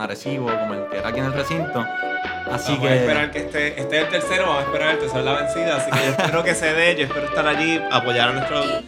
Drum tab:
CC |----------------|----------------|----------------|----------------|
HH |----------------|----------------|----------------|----------------|
SD |----o-------o---|----o-------o---|----o-------o---|----o-------o---|
BD |o-----o-o-o-----|o-----o-o-o-----|o-----o-o-o-----|o-----o-o-o-----|

CC |x---------------|
HH |xxxxxxxxxxxxxxxx|
SD |----o-------o---|
BD |o-----o-o-o-----|